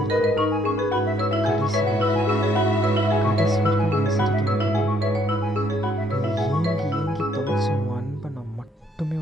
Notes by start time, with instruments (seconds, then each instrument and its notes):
Already playing: cello G#2
0.10 marimba A#4, grand piano B4, flute D#5
0.23 marimba B4, grand piano D#5
0.37 marimba D#4, grand piano A#4, flute C#6
0.51 flute G#5
0.64 marimba C#4, grand piano G#4, flute C#6
0.78 marimba G#4, grand piano B4
0.91 cello G#2, alto flute E4, marimba F#4, string section F#4 E5, grand piano F#5, flute B5
1.06 flute E5
1.18 marimba B4, grand piano C#5, flute E6
1.31 marimba E4, grand piano E5
1.45 marimba G#4, flute F#5, grand piano G#5
1.61 flute C#6
1.74 marimba B4, grand piano C#5, flute E5
1.87 marimba C#5, grand piano F#5
1.99 marimba E4, grand piano B4, flute E6
2.15 flute G#5
2.27 marimba C#4, grand piano G#4, flute E6
2.42 marimba G#4, grand piano C#5
2.55 marimba F#4, grand piano F#5, flute B5
2.70 flute E5
2.83 marimba B4, grand piano C#5, flute E6
2.97 marimba E4, grand piano E5
3.10 marimba G#4, flute F#5, grand piano G#5
3.24 flute C#6
3.38 marimba B4, grand piano C#5, flute E5
3.51 marimba C#5, grand piano F#5
3.65 marimba E4, grand piano B4, flute E6
3.79 flute G#5
3.92 marimba C#4, grand piano G#4, flute E6
4.06 marimba G#4, grand piano C#5
4.19 marimba F#4, grand piano F#5, flute B5
4.33 flute E5
4.46 marimba B4, grand piano C#5, flute E6
4.60 marimba E4, grand piano E5
4.74 marimba G#4, flute F#5, grand piano G#5
4.87 flute C#6
5.01 marimba B4, grand piano C#5, flute E5
5.15 marimba C#5, grand piano F#5
5.29 marimba E4, grand piano B4, flute E6
5.42 flute G#5
5.56 marimba C#4, grand piano G#4, flute E6
5.69 marimba G#4, grand piano C#5
5.83 marimba F#4, grand piano F#5, flute B5
5.97 flute E5
6.10 marimba B4, grand piano C#5, flute E6
6.24 marimba E4, grand piano E5
6.37 marimba G#4, flute F#5, grand piano G#5
6.52 flute C#6
6.64 marimba B4, grand piano C#5, flute E5
6.78 marimba C#5, grand piano F#5
6.92 marimba E4, grand piano B4, flute E6
7.07 flute G#5
7.20 marimba C#4, grand piano G#4, flute E6
7.33 marimba G#4, grand piano C#5
7.47 cello G#2, marimba F#4, grand piano B4, flute G#5